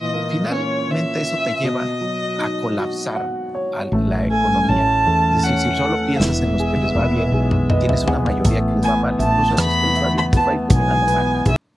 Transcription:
Already playing: upright piano A#2 E3, violin D#5
0.13 upright piano A#3
0.50 upright piano C#4, violin C#5
0.91 violin E5
1.63 upright piano B2, violin D#5
2.01 upright piano F#3
2.38 upright piano D#4
2.78 upright piano F#4
3.16 upright piano F#5
3.55 upright piano C#5
3.92 fretless electric bass A1, woodwind section E3 A3 C#4, upright piano A3
4.31 upright piano A4, violin G#5
4.68 fretless electric bass A1, upright piano C#5, violin A5
5.07 fretless electric bass E2, upright piano A4
5.43 upright piano C#5, violin F#5
5.84 upright piano A4
6.18 fretless electric bass E1, upright piano E3, woodwind section G#3 B3, violin E5, snare
6.60 upright piano G#4
6.76 high tom
6.95 fretless electric bass E1, upright piano B4
7.32 fretless electric bass B1, upright piano G#4
7.51 mid tom
7.70 upright piano B4 D#5, mid tom
7.89 upright piano E5, floor tom
8.08 upright piano G#4 F#5, floor tom
8.26 floor tom
8.45 fretless electric bass A1, woodwind section A3, upright piano A3, kick, closed hi-hat
8.83 upright piano B4, violin G#5, closed hi-hat
9.19 fretless electric bass A1, upright piano E5, violin A5, closed hi-hat
9.57 fretless electric bass E2, upright piano B4, violin B5, cross-stick, closed hi-hat
9.95 upright piano E5, closed hi-hat
10.18 violin B5
10.33 upright piano B4, violin A5, kick, closed hi-hat
10.70 fretless electric bass B1, woodwind section E3 G#3, upright piano B3, kick, closed hi-hat
10.75 violin G#5
11.07 upright piano B4, closed hi-hat
11.45 fretless electric bass B1, upright piano G#4, violin E5, kick, closed hi-hat

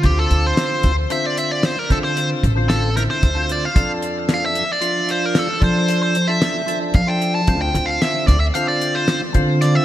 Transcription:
0.02 upright bass D2, tonewheel organ D3 C4 F4, lead electric guitar G4, kick, closed hi-hat
0.19 lead electric guitar A4
0.31 upright bass D2, closed hi-hat
0.46 lead electric guitar C5
0.57 snare, closed hi-hat
0.83 upright bass D2, kick, closed hi-hat
1.10 tonewheel organ D3 C4 F4, lead electric guitar E5, closed hi-hat
1.26 lead electric guitar D5
1.38 lead electric guitar E5, closed hi-hat
1.51 lead electric guitar D5
1.63 lead electric guitar C5, snare, closed hi-hat
1.79 lead electric guitar A#4
1.89 tonewheel organ D3 C4 F4, upright bass D3, lead electric guitar A4, kick, closed hi-hat
2.04 lead electric guitar C5
2.17 closed hi-hat
2.43 upright bass A1, kick, closed hi-hat
2.55 tonewheel organ D3 C4 F4
2.69 lead electric guitar A4, snare, closed hi-hat
2.95 tonewheel organ D3 C4 E4, lead electric guitar A#4, snare, closed hi-hat
3.10 lead electric guitar C5
3.23 upright bass D2, kick, closed hi-hat
3.35 tonewheel organ D3 C4 F4
3.49 lead electric guitar D5, closed hi-hat
3.65 lead electric guitar F5
3.74 upright bass F2, tonewheel organ F3 D4 A4, kick, closed hi-hat
4.02 closed hi-hat
4.29 snare, closed hi-hat
4.34 lead electric guitar F5
4.46 lead electric guitar E5
4.55 closed hi-hat
4.73 lead electric guitar D5
4.81 tonewheel organ F3 D4 F4, closed hi-hat
5.09 lead electric guitar C5, closed hi-hat
5.26 lead electric guitar A#4
5.35 lead electric guitar A4, snare, closed hi-hat
5.60 tonewheel organ F3 D4 A4, upright bass F3, lead electric guitar C5, kick, closed hi-hat
5.88 closed hi-hat
6.03 lead electric guitar C5
6.15 closed hi-hat
6.28 tonewheel organ F3 D4 A4, lead electric guitar E5
6.42 snare, closed hi-hat
6.67 tonewheel organ F3 D4 A4, closed hi-hat
6.94 upright bass F3, lead electric guitar F5, kick, snare, closed hi-hat
7.07 tonewheel organ F3 D4 A4, lead electric guitar G5
7.22 closed hi-hat
7.35 lead electric guitar A5
7.47 upright bass D2, tonewheel organ D3 C4 F4, kick, closed hi-hat
7.62 lead electric guitar G5
7.74 upright bass D2, closed hi-hat
7.86 lead electric guitar F5
8.01 lead electric guitar E5, snare, closed hi-hat
8.27 upright bass D2, lead electric guitar D5, kick, snare, closed hi-hat
8.40 lead electric guitar E5
8.54 tonewheel organ D3 C4 F4, lead electric guitar F5, closed hi-hat
8.68 lead electric guitar D5
8.81 closed hi-hat
8.95 lead electric guitar C5
9.08 snare, closed hi-hat
9.33 tonewheel organ D3 C4 F4, upright bass D3, kick, closed hi-hat
9.62 lead electric guitar D5, snare, closed hi-hat
9.75 lead electric guitar E5

